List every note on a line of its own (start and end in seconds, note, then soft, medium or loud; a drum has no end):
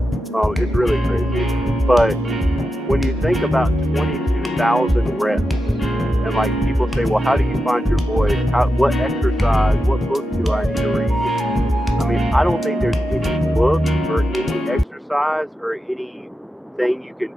0.00 2.39 G#3 medium
0.00 4.54 A#3 medium
0.00 2.39 C#4 medium
0.12 high conga medium
0.12 low conga medium
0.12 shaker soft
0.25 shaker medium
0.43 0.52 F2 medium
0.43 shaker soft
0.56 finger snap medium
0.56 kick loud
0.56 high conga medium
0.56 shaker soft
0.74 0.83 A#2 medium
0.74 shaker soft
0.85 1.57 A#1 medium
0.85 1.31 C#4 medium
0.85 1.31 F4 medium
0.85 1.32 G#4 medium
0.85 1.32 C5 medium
0.85 shaker medium
1.04 high conga medium
1.04 shaker soft
1.18 kick medium
1.18 shaker soft
1.32 2.22 C#4 medium
1.32 2.24 F4 medium
1.32 shaker soft
1.37 2.25 G#4 medium
1.37 2.26 A#4 loud
1.49 shaker medium
1.66 1.75 A#1 medium
1.66 high conga medium
1.66 shaker soft
1.80 kick loud
1.80 shaker soft
1.97 2.35 A#1 medium
1.97 finger snap medium
1.97 shaker soft
2.10 high conga medium
2.10 shaker medium
2.25 3.29 C#4 medium
2.25 3.31 F4 medium
2.25 shaker soft
2.30 3.32 F#4 medium
2.30 3.33 A#4 medium
2.41 2.53 D#2 medium
2.41 4.56 D#3 medium
2.41 4.56 F#3 medium
2.41 7.01 C#4 medium
2.41 kick loud
2.41 shaker soft
2.58 high conga medium
2.58 low conga medium
2.58 shaker soft
2.72 shaker medium
2.90 2.99 A#1 medium
2.90 shaker soft
3.03 finger snap medium
3.03 kick loud
3.03 high conga medium
3.03 shaker soft
3.21 3.30 A#1 medium
3.21 shaker soft
3.32 4.05 D#2 medium
3.32 3.45 C#4 medium
3.32 3.45 F4 medium
3.32 3.46 F#4 medium
3.32 3.47 A#4 loud
3.32 shaker medium
3.51 high conga medium
3.51 shaker soft
3.65 kick loud
3.65 shaker soft
3.83 shaker soft
3.94 4.40 C#4 medium
3.94 4.40 F4 medium
3.94 4.41 F#4 medium
3.94 4.42 A#4 medium
3.94 shaker medium
4.13 high conga medium
4.13 shaker soft
4.27 kick loud
4.27 shaker soft
4.43 4.53 C#4 medium
4.43 4.55 F4 medium
4.43 4.55 F#4 medium
4.43 4.56 A#4 medium
4.43 finger snap medium
4.43 shaker soft
4.54 7.03 A#3 medium
4.54 5.77 C#4 medium
4.54 5.78 F4 medium
4.54 high conga medium
4.58 7.03 G#3 medium
4.58 5.79 G#4 medium
4.58 5.80 C#5 medium
4.58 shaker medium
4.76 shaker soft
4.89 5.01 A#1 medium
4.89 kick loud
4.89 shaker soft
5.05 high conga medium
5.05 low conga medium
5.05 shaker soft
5.20 shaker medium
5.37 5.46 F2 medium
5.37 shaker soft
5.51 finger snap medium
5.51 kick loud
5.51 high conga medium
5.51 shaker soft
5.69 5.77 A#2 medium
5.69 shaker soft
5.79 6.52 A#1 medium
5.79 6.25 C#4 medium
5.79 6.26 F4 medium
5.79 6.26 G#4 medium
5.79 6.27 C5 medium
5.79 shaker medium
6.00 high conga medium
6.00 shaker soft
6.13 kick loud
6.13 shaker soft
6.27 7.02 C#4 medium
6.27 7.03 F4 medium
6.31 7.04 G#4 medium
6.31 7.06 A#4 loud
6.31 shaker soft
6.44 shaker medium
6.61 6.70 A#1 medium
6.61 high conga medium
6.61 shaker soft
6.74 kick loud
6.74 shaker soft
6.93 7.30 B1 medium
6.93 finger snap medium
6.93 shaker soft
7.05 14.44 A#3 medium
7.05 9.81 B3 medium
7.05 9.81 D#4 medium
7.05 high conga medium
7.05 shaker medium
7.19 8.24 C#4 medium
7.19 8.25 D#4 medium
7.24 8.27 F#4 medium
7.24 8.28 A#4 medium
7.24 shaker soft
7.36 7.48 B1 medium
7.36 kick loud
7.36 shaker soft
7.54 high conga medium
7.54 low conga medium
7.54 shaker soft
7.68 shaker medium
7.85 7.94 F#1 medium
7.85 shaker soft
7.98 finger snap medium
7.98 kick loud
7.98 high conga medium
7.98 shaker soft
8.16 8.25 F#1 medium
8.16 shaker soft
8.27 9.00 B1 medium
8.27 8.40 C#4 medium
8.27 8.40 D#4 medium
8.27 8.41 F#4 medium
8.27 8.41 A#4 loud
8.27 shaker medium
8.47 high conga medium
8.47 shaker soft
8.60 kick loud
8.60 shaker soft
8.78 shaker soft
8.90 9.35 C#4 medium
8.90 9.36 D#4 medium
8.90 9.36 F#4 medium
8.90 9.37 A#4 medium
8.90 shaker medium
9.09 high conga medium
9.09 shaker soft
9.22 kick medium
9.22 shaker soft
9.38 9.72 F#1 loud
9.38 9.48 C#4 medium
9.38 9.50 D#4 medium
9.38 9.50 F#4 medium
9.38 9.51 A#4 medium
9.38 finger snap medium
9.38 shaker soft
9.50 10.72 C#4 medium
9.50 10.73 F4 medium
9.50 shaker medium
9.54 10.74 G#4 medium
9.54 10.76 C#5 medium
9.54 high conga medium
9.71 9.79 B1 medium
9.71 shaker soft
9.84 9.96 A#1 medium
9.84 12.29 G#3 medium
9.84 12.29 C#4 medium
9.84 kick loud
9.84 shaker soft
10.01 high conga medium
10.01 low conga medium
10.01 shaker soft
10.15 closed hi-hat medium
10.15 shaker medium
10.32 10.41 F2 medium
10.32 shaker soft
10.45 10.67 D#5 medium
10.45 finger snap medium
10.45 kick loud
10.45 high conga medium
10.45 shaker soft
10.64 10.72 A#2 medium
10.64 11.08 C#5 medium
10.64 shaker soft
10.75 11.47 A#1 medium
10.75 11.20 C#4 medium
10.75 11.21 F4 medium
10.75 11.21 G#4 medium
10.75 11.22 C#5 medium
10.75 closed hi-hat medium
10.75 shaker medium
10.94 high conga medium
10.94 shaker soft
11.07 11.42 A#5 loud
11.07 kick loud
11.07 shaker soft
11.22 12.12 C#4 medium
11.22 12.13 F4 medium
11.26 12.15 G#4 medium
11.26 12.16 A#4 loud
11.26 shaker soft
11.38 11.70 G#5 loud
11.38 closed hi-hat medium
11.38 shaker medium
11.56 11.65 A#1 medium
11.56 high conga medium
11.56 shaker soft
11.69 12.04 G#5 medium
11.69 kick medium
11.69 shaker soft
11.87 12.24 A#1 medium
11.87 finger snap medium
11.87 shaker soft
11.99 12.34 F5 medium
11.99 closed hi-hat medium
11.99 high conga medium
11.99 shaker medium
12.14 13.19 C#4 medium
12.14 13.20 F4 medium
12.19 13.21 F#4 medium
12.19 13.23 A#4 medium
12.19 shaker soft
12.31 12.43 D#2 medium
12.31 14.45 D#3 medium
12.31 14.45 F#3 medium
12.31 14.83 C#4 medium
12.31 14.18 D#5 medium
12.31 kick loud
12.31 shaker soft
12.49 high conga medium
12.49 low conga medium
12.49 shaker soft
12.63 closed hi-hat medium
12.63 shaker medium
12.80 12.89 A#1 medium
12.80 shaker soft
12.93 finger snap medium
12.93 kick medium
12.93 high conga medium
12.93 shaker soft
13.11 13.20 A#1 medium
13.11 shaker soft
13.22 13.95 D#2 loud
13.22 13.34 C#4 medium
13.22 13.35 F4 medium
13.22 13.36 F#4 medium
13.22 13.36 A#4 loud
13.22 closed hi-hat medium
13.22 shaker medium
13.41 high conga medium
13.41 shaker soft
13.55 kick medium
13.55 shaker soft
13.74 shaker soft
13.84 14.29 C#4 medium
13.84 14.30 F4 medium
13.84 14.31 F#4 medium
13.84 14.31 A#4 loud
13.84 closed hi-hat medium
13.84 shaker medium
14.04 high conga medium
14.04 shaker soft
14.17 kick medium
14.17 shaker soft
14.32 14.43 C#4 medium
14.32 14.44 F4 medium
14.32 14.45 F#4 medium
14.32 14.45 A#4 medium
14.32 finger snap medium
14.32 shaker soft
14.44 14.83 G#3 medium
14.44 14.83 A#3 medium
14.44 14.83 C#4 medium
14.44 14.83 F4 medium
14.44 closed hi-hat medium
14.44 high conga medium
14.44 shaker medium
14.49 14.83 G#4 medium
14.49 14.83 C#5 medium
14.66 shaker soft
14.79 14.83 A#1 medium
14.79 kick loud
14.79 shaker soft